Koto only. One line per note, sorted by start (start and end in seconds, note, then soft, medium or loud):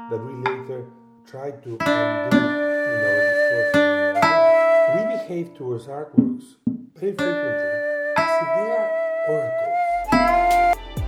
0.00 2.31 A#3 medium
1.80 4.06 E4 soft
1.86 2.31 D4 medium
2.31 3.73 D4 medium
3.74 6.16 D4 medium
4.22 6.49 E4 medium
7.19 9.61 D4 medium
8.17 10.12 E4 medium
10.12 10.29 E4 medium
10.29 10.73 F4 medium